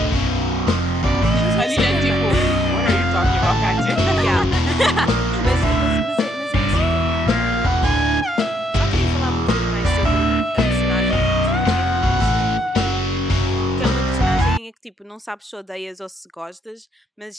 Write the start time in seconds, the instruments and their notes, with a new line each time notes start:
Already playing: picked electric bass D1, overdriven electric guitar D2 A2 D3
0.12 picked electric bass B0, overdriven electric guitar B1 F#2 B2, kick, open hi-hat
0.67 picked electric bass F1, overdriven electric guitar F2 C3 F3, snare, open hi-hat
1.03 picked electric bass B0, overdriven electric guitar B1 F#2 B2, harmonica D5, kick
1.22 picked electric bass A1, overdriven electric guitar A2 E3 A3, harmonica D#5, kick, open hi-hat
1.77 picked electric bass F#1, overdriven electric guitar F#2 C#3 F#3, harmonica D5, snare, open hi-hat
2.33 picked electric bass B0, overdriven electric guitar B1 F#2 B2, harmonica D#5, kick, open hi-hat
2.70 harmonica D5
2.88 picked electric bass F1, overdriven electric guitar F2 C3 F3, harmonica F5, snare, open hi-hat
3.23 picked electric bass B0, overdriven electric guitar B1 F#2 B2, harmonica F#5, kick
3.42 picked electric bass A1, overdriven electric guitar A2 E3 A3, harmonica E5 F#5 A5, high tom
3.78 harmonica F5, mid tom
3.88 snare
3.96 picked electric bass F#1, overdriven electric guitar F#2 C#3 F#3, harmonica E5, snare
4.34 floor tom
4.44 kick
4.52 picked electric bass E1, overdriven electric guitar E2 B2 E3, kick, open hi-hat, splash
5.07 picked electric bass A#1, overdriven electric guitar A#2 F3 A#3, snare, open hi-hat
5.44 picked electric bass E1, overdriven electric guitar E2 B2 E3, harmonica F#4 B4 D5, kick
5.62 picked electric bass D1, overdriven electric guitar D2 A2 D3, harmonica E5, kick, open hi-hat
6.18 harmonica D5, snare, open hi-hat
6.54 picked electric bass G1, overdriven electric guitar G2 D3 G3, harmonica D5, kick
6.73 picked electric bass E1, overdriven electric guitar E2 B2 E3, harmonica E5, kick, open hi-hat
7.26 picked electric bass A#1, overdriven electric guitar A#2 F3 A#3, harmonica F5, snare, open hi-hat
7.65 picked electric bass E1, overdriven electric guitar E2 B2 E3, harmonica F#5, kick
7.83 picked electric bass D1, overdriven electric guitar D2 A2 D3, harmonica G#5, kick, open hi-hat
8.22 harmonica F5
8.37 harmonica E5, snare, open hi-hat
8.74 picked electric bass G1, overdriven electric guitar G2 D3 G3, kick
8.93 picked electric bass E1, overdriven electric guitar E2 B2 E3, kick, open hi-hat
9.47 picked electric bass A#1, overdriven electric guitar A#2 F3 A#3, snare, open hi-hat
9.85 picked electric bass E1, overdriven electric guitar E2 B2 E3, harmonica D5, kick
10.03 picked electric bass D1, overdriven electric guitar D2 A2 D3, harmonica E5, kick, open hi-hat
10.56 picked electric bass B1, overdriven electric guitar B2 F#3 B3, harmonica D5, snare, open hi-hat
11.11 picked electric bass B0, overdriven electric guitar B1 F#2 B2, harmonica D#5, kick, open hi-hat
11.47 harmonica F#5
11.66 picked electric bass F1, overdriven electric guitar F2 C3 F3, snare, open hi-hat
12.03 picked electric bass B0, overdriven electric guitar B1 F#2 B2, kick
12.20 picked electric bass A1, overdriven electric guitar A2 E3 A3, kick, open hi-hat
12.75 picked electric bass F#1, overdriven electric guitar F#2 C#3 F#3, snare, open hi-hat
13.30 picked electric bass F#1, overdriven electric guitar F#2 C#3 F#3, kick, open hi-hat
13.84 picked electric bass C2, overdriven electric guitar C3 G3 C4, snare, open hi-hat
14.21 picked electric bass F#1, overdriven electric guitar F#2 C#3 F#3, harmonica F#5, kick
14.38 picked electric bass E1, overdriven electric guitar E2 B2 E3, harmonica A5, kick, open hi-hat